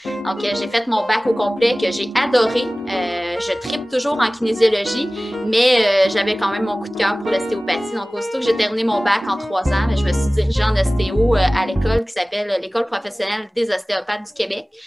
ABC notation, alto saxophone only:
X:1
M:4/4
L:1/16
Q:"Swing 16ths" 1/4=100
K:Db
V:1 name="Alto saxophone"
c z A B z2 c z8 z | B2 z A2 z B2 z6 G z | =B z ^G _B z2 =B z8 z | B2 z A2 z B2 G z2 F z2 E z |
c z A B z2 c z8 z |]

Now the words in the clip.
Donc, j'ai fait mon bac au complet que j'ai adoré. je tripe toujours en kinésiologie, mais j'avais quand même mon coup de cœur pour l'ostéopathie. Donc, aussitôt que j'ai terminé mon bac en trois ans, ben, je me suis dirigée en ostéo à l'école qui s'appelle l'École professionnelle des ostéopathes du Québec,